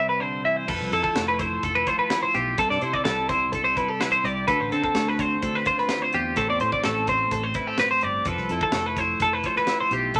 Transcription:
Already playing: C3 G3 C4
0.09 B4
0.20 D3 C5
0.45 E3 E5
0.56 C5
0.68 F1 F3 A4 B4, kick, crash
0.80 C2, snare
0.92 F2 E4 A4, closed hi-hat
1.04 A4, kick
1.15 F1 A3, snare, closed hi-hat
1.28 B4
1.39 E4 C5, kick, closed hi-hat
1.63 F1 A4, kick, closed hi-hat
1.75 B4
1.87 F4 C5, kick, closed hi-hat
1.99 B4
2.10 E4, snare, closed hi-hat
2.23 C5
2.34 B1 F4 G4, closed hi-hat
2.58 C2 C3 A4, kick, closed hi-hat
2.70 G2 D5, snare
2.81 C3 E4 C5, closed hi-hat
2.93 D5, kick
3.05 C2 G3 A4, snare, closed hi-hat
3.29 E4 C5, kick, closed hi-hat
3.52 C2 A4, kick, closed hi-hat
3.64 C5
3.76 E4 B4, kick, closed hi-hat
3.88 G4 A4
4.00 E4 B4, snare, closed hi-hat
4.12 C5
4.24 C2 G4 D5, closed hi-hat
4.47 D2 D3 A4 B4, kick, closed hi-hat
4.60 A1 C5
4.72 D3 C4 A4, closed hi-hat
4.84 A4, kick
4.95 D2 A3, snare, closed hi-hat
5.08 B4
5.19 C4 C5, kick, closed hi-hat
5.42 D2 A4 C5, kick, closed hi-hat
5.55 B4
5.65 F4 C5, kick, closed hi-hat
5.78 B4, snare
5.89 C4, snare, closed hi-hat
6.02 C5
6.12 E2 F4 G4, closed hi-hat
6.36 A1 A2 A3 C4 G4 A4 C5, kick, closed hi-hat
6.50 E2 D5
6.60 A2 C4 C5, closed hi-hat
6.72 D5, kick
6.83 A1 A3 A4, snare, closed hi-hat
7.07 C4 C5, kick, closed hi-hat
7.31 A1 A4 C5, kick, closed hi-hat
7.44 C5
7.54 E4 B4, kick, closed hi-hat
7.67 G4 A4
7.78 C4 B4, snare, closed hi-hat
7.91 C5
8.01 G1 G4 D5, closed hi-hat
8.25 F1 F3 A4 B4, kick, closed hi-hat
8.37 C2, snare
8.49 F2 E4 A4, closed hi-hat
8.61 A4, kick
8.72 F1 A3, snare, closed hi-hat
8.86 B4
8.97 E4 C5, kick, snare, closed hi-hat
9.20 F1 A4, kick, closed hi-hat
9.33 B4
9.43 F4 C5, kick, closed hi-hat
9.56 B4, snare
9.67 E4, snare, closed hi-hat
9.81 C5
9.91 B1 F4 G4, closed hi-hat
10.14 C2 C3 A4, kick, closed hi-hat

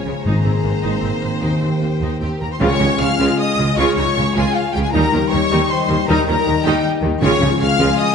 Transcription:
Already playing: C#3 F3 G#3 C#4 G#4 C#5 G#5
0.05 C#2 C#3 G#3 F4
0.24 G#1 G#2 D#3 A#3 C4 D#4 C5 A#5
0.44 G#1 G#2 C4 G#4
0.62 G#1 G#2 A#3 C4
0.82 G#1 G#2 A#3 D#4
1.01 G#1 G#2 C4
1.21 G#1 G#2 A#3 G#4
1.40 D#2 D#3 D#4 G4 G5
1.62 D#2 C4 G4
1.81 D#2 A#3 C4
2.01 D#2 A#3 D#4
2.20 D#2 C4 G4 G5
2.39 D#2 A#3 G4 A#4 A#5
2.52 C5 C6
2.58 C#2 C#3 G#3 F4 C#5
2.63 C#6
2.71 C#4
2.80 C#2 C#3 G3 G#3 D#4
2.91 F4
2.99 C#2 C#3 G#3 F4 F5 F6
3.11 G#4
3.19 C#2 C#3 G#3 F4 F5
3.30 G#4
3.39 D#5 F5 D#6
3.49 G#4
3.58 C#2 C#3 G#3 F4
3.68 G#3
3.77 C#2 C#3 G#3 F4 C#5 C#6
3.88 C#4
3.97 C#2 C#3 G3 G#3 D#4 C#5 C#6
4.07 F4
4.17 C#2 C#3 G#3 F4
4.27 G#4
4.35 C#2 C#3 G#3 F4 G#4 F5 G#5
4.46 G#4
4.53 G#3 F4 F5
4.65 G#4
4.73 C#2 C#3 G#3 F4 G4 G5
4.83 G#3 G#4 G#5
4.92 D#2 D#3 G3 D#4 A#4 A#5
5.04 G3
5.13 D#2 D#3 F3 C#4 D#4
5.22 G4
5.30 D#2 D#3 G3 D#4 C#5 C#6
5.42 D#5
5.50 D#2 D#3 G3 D#4 G5
5.60 D#5
5.70 C5 G5 C6
5.80 D#5
5.89 D#2 D#3 G3 D#4 G4
5.99 D#4
6.08 D#2 D#3 G3 D#4 A#4 A#5
6.18 G3
6.27 D#2 D#3 F3 C#4 D#4 A#4 A#5
6.37 G4
6.46 D#2 D#3 G3 D#4
6.56 D#5
6.64 D#2 D#3 G3 D#4 G4 G5
6.75 D#5
6.85 G5
6.95 D#5
7.02 D#2 D#3 G3 D#4 G4
7.14 D#4
7.21 C#2 C#3 G#3 F4 C#5 C#6
7.33 C#4
7.41 C#2 C#3 F3 G3 D#4
7.52 F4
7.60 C#2 C#3 G#3 F4 G#4 F5 F6
7.70 F4
7.79 C#2 C#3 G#3 F4 F5
7.90 G#5
7.98 D#5 F5 D#6
8.09 F4

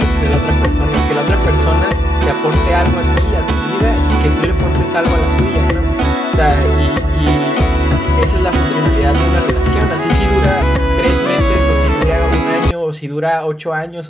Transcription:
Already playing: A5
0.00 D2 A3 B3 E4 F#4 B4 D5, kick, shaker
0.04 F#4
0.18 shaker
0.33 low conga, shaker
0.50 D2, shaker
0.65 D4, kick, cross-stick, shaker
0.81 shaker
0.94 D2 A3 B3 E4, shaker
0.99 F#4
1.13 shaker
1.28 F#4, kick, shaker
1.44 D2, high bongo, shaker
1.59 A4, shaker
1.76 shaker
1.91 D2, kick, cross-stick, shaker
2.08 shaker
2.21 A3 B3 E4 F#4, shaker
2.39 shaker
2.52 D2 A3 B3 E4 A4 C#5, kick, shaker
2.57 F#4
2.71 shaker
2.85 B3, low conga, shaker
3.02 D2, shaker
3.17 kick, cross-stick, shaker
3.34 shaker
3.48 D2 A3 B3 E4 F#4, shaker
3.65 shaker
3.80 D4, kick, shaker
3.97 D2, shaker
4.10 A3 B3 E4, shaker
4.15 F#4
4.29 shaker
4.43 D2 F#4, kick, cross-stick, high bongo, shaker
4.60 low conga, shaker
4.75 low conga, shaker
4.92 shaker
5.05 D2 B3 C#4 E4 F#4 E5, kick, shaker
5.10 F#4
5.23 shaker
5.38 low conga, shaker
5.55 D2, shaker
5.69 E4, kick, cross-stick, shaker
5.86 shaker
5.99 D2 B3 C#4 E4, shaker
6.04 F#4
6.19 shaker
6.33 F#4, kick, shaker
6.50 D2, high bongo, shaker
6.65 A4, shaker
6.82 shaker
6.96 D2, kick, cross-stick, shaker
7.13 shaker
7.26 B3 C#4 E4 F#4, shaker
7.45 shaker
7.56 D2 B3 C#4 E4 A4 B5, kick, shaker
7.62 F#4
7.76 shaker
7.91 C#4, low conga, shaker
8.07 D2, shaker
8.23 kick, cross-stick, shaker
8.39 shaker
8.53 D2 B3 C#4 E4 F#4, shaker
8.71 high bongo, shaker
8.86 E4, kick, shaker
9.02 D2, shaker
9.15 B3 C#4 E4, shaker
9.20 F#4
9.34 shaker
9.48 D2 F#4, kick, cross-stick, high bongo, shaker
9.66 low conga, shaker
9.81 low conga, shaker
9.98 G#4, shaker
10.10 C#2 C#3 E3 G#3 B3 C#4 E4, kick, shaker
10.15 G#4
10.29 shaker
10.44 low conga, shaker
10.60 C#2 B4, shaker
10.75 C#4 B4, kick, cross-stick, shaker
10.92 shaker
11.04 C#2 B3 C#4 E4, shaker
11.09 G#4
11.24 D5, shaker
11.38 E4 C#5, kick, shaker
11.55 C#2, high bongo, shaker
11.70 G#4, shaker
11.87 A4, shaker
12.01 C#2 G#4, kick, cross-stick, shaker
12.19 shaker
12.32 B3 C#4 E4 G#4, shaker
12.50 shaker
12.62 C#2 B3 C#4 E4 G#4, kick, shaker
12.66 G#4

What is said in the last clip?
de la otra persona, el que la otra persona te aporte algo a ti, a tu vida, y que tú le aportes algo a la suya, ¿no? O sea, y, y Esa es la funcionalidad de una relación. Así si dura tres meses, o si dura un año, o si dura ocho años,